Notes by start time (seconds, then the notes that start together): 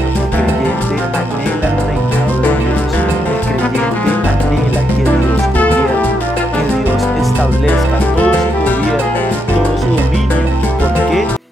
Already playing: C2 E3 E4 E5
0.01 A2 C3
0.15 E3 G3 G4 G5, cowbell, high conga, short guiro, maracas
0.32 D2 E3 F3 G3 A3 G4 F5, cowbell, high conga, low agogo, short guiro, maracas
0.48 cowbell, high conga, low conga, low agogo, long guiro, claves, maracas
0.65 E3 F3 G3 A3 A4 A5, high conga, low conga, low agogo, maracas
0.80 A#1, cowbell, high conga, short guiro, maracas
0.97 C3 D3 F3 F4 F5 F6, cowbell, low agogo, short guiro, maracas
1.14 D3 F3, cowbell, high conga, low agogo, long guiro, claves, maracas
1.30 A#2 D3 G#3 G#4 G#5, high conga, maracas
1.46 G#2 C3 E3, cowbell, high conga, low agogo, short guiro, maracas
1.62 G1 G2 B2 D3 D4 F5, low agogo, short guiro, claves, maracas
1.78 cowbell, high conga, long guiro, maracas
1.95 B1 B3 B4 B5, high conga, low agogo, maracas
2.11 C2 D3, cowbell, high conga, low agogo, short guiro, claves, maracas
2.27 C4 C5 C6, high conga, short guiro, maracas
2.43 G2 D3 E3 E4 E5, cowbell, high conga, low agogo, long guiro, maracas
2.60 B2 D3, high conga, low agogo, claves, maracas
2.76 G3 G4 G5, cowbell, high conga, short guiro, maracas
2.93 D2 D3 E3 F3 G3 G4 F5, cowbell, high conga, low agogo, short guiro, maracas
3.09 cowbell, high conga, low conga, low agogo, long guiro, claves, maracas
3.25 F3 A3 A4 A5, high conga, low conga, low agogo, maracas
3.42 A#1 F3 A3, cowbell, high conga, short guiro, maracas
3.58 C3 G3 B3 F4 F5 F6, cowbell, low agogo, short guiro, maracas
3.74 F3 A#3, cowbell, high bongo, high conga, low agogo, long guiro, claves, maracas
3.91 F3 G#3 G#4 G#5, high bongo, high conga, maracas
4.07 E3, cowbell, high bongo, high conga, low agogo, short guiro, maracas
4.23 G1 C3 D3 E3 D4 F5, low bongo, low agogo, short guiro, claves, maracas
4.39 B2 D3, cowbell, low bongo, high conga, long guiro, maracas
4.56 B1 B3 B4 B5, low bongo, high conga, high timbale, low agogo, maracas
4.73 C2 D3, cowbell, high conga, low agogo, short guiro, claves, maracas
4.89 C4 C5 C6, low bongo, high conga, low timbale, short guiro, maracas
5.05 E3 G3 D4 E4 E5, cowbell, low agogo, long guiro, maracas
5.22 A3 C4, high conga, low agogo, claves, maracas
5.38 D3 G3 E4 G4 G5, cowbell, high conga, short guiro, maracas
5.54 D2 F3 F4 A4 F5, cowbell, high conga, low agogo, short guiro, maracas
5.71 F3, cowbell, high conga, low conga, low agogo, claves, maracas
5.87 A3 E4 G4 A4 A5, high conga, low agogo, maracas
6.04 A#1 G3, cowbell, high conga, low timbale, short guiro, maracas
6.20 D4 F4 F5 F6, cowbell, low agogo, short guiro, maracas
6.36 D4 F4, cowbell, high conga, low agogo, long guiro, claves, maracas
6.53 F3 G#3 A#3 D4 G#4 G#5, high conga, maracas
6.69 G#3 C4, cowbell, high conga, low agogo, short guiro, maracas
6.86 G1 D3 F3 G3 B3 F4 F5, low agogo, short guiro, claves, maracas
7.02 cowbell, high conga, long guiro, maracas
7.19 B1 B3 B4 B5, high conga, low agogo, maracas
7.35 C2, cowbell, high conga, low timbale, low agogo, short guiro, claves, maracas
7.51 C4 C5 C6, high conga, short guiro, maracas
7.67 E3 G3 D4 E4 E5, cowbell, low agogo, long guiro, maracas
7.84 A3 C4, high conga, low agogo, claves, maracas
8.00 D3 G3 E4 G4 G5, cowbell, high conga, short guiro, maracas
8.16 D2 F3 F4 A4 F5, cowbell, high conga, low agogo, short guiro, maracas
8.33 F3, cowbell, high conga, low conga, low agogo, long guiro, claves, maracas
8.49 A3 E4 G4 A4 A5, high conga, low agogo, maracas
8.66 A#1 G3, cowbell, high conga, short guiro, maracas
8.82 D4 F4 F5 F6, cowbell, high conga, low agogo, short guiro, maracas
8.99 F4 G#4, cowbell, high conga, low agogo, long guiro, claves, maracas
9.15 F3 G#3 E4 G4 G#4 G#5, high conga, maracas
9.31 D4 F4, cowbell, high conga, low agogo, short guiro, maracas
9.48 G1 D3 F3 D4 F4 G4 F5, low agogo, short guiro, claves, maracas
9.64 cowbell, high conga, long guiro, maracas
9.81 B1 B3 B4 B5, high conga, high timbale, low agogo, maracas
9.97 C2, cowbell, high conga, high timbale, low agogo, short guiro, claves, maracas
10.14 C4 C5 C6, high conga, low timbale, short guiro, maracas
10.30 E3 G3 D4 E4 E5, cowbell, high conga, low agogo, long guiro, maracas
10.47 A3 C4, low agogo, claves, maracas
10.63 D3 G3 E4 G4 G5, cowbell, high conga, short guiro, maracas
10.79 D2 F3 F4 A4 F5, cowbell, high conga, low agogo, short guiro, maracas
10.95 F3 F4 A4, cowbell, high conga, low conga, low agogo, long guiro, claves, maracas
11.12 A3 E4 G4 A4 A5, high conga, low agogo, maracas
11.28 A#1 G3, cowbell, high conga, low timbale, short guiro, maracas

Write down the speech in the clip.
El creyente anhela el reinado de Dios. El creyente anhela que Dios gobierne, que Dios establezca todo su gobierno y todo su dominio. ¿Por qué?